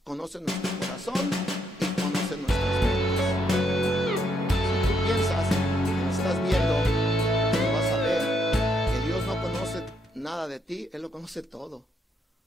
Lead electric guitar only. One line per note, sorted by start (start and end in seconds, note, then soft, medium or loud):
2.51 2.85 B4 medium
2.86 3.19 A4 medium
3.19 3.28 C#5 medium
3.53 4.15 B4 medium
4.52 5.23 A4 medium
6.53 6.84 B4 medium
6.88 7.50 A4 medium
7.56 8.07 C#5 medium
8.07 8.23 B4 medium
8.23 8.54 B4 medium
8.55 9.84 A4 medium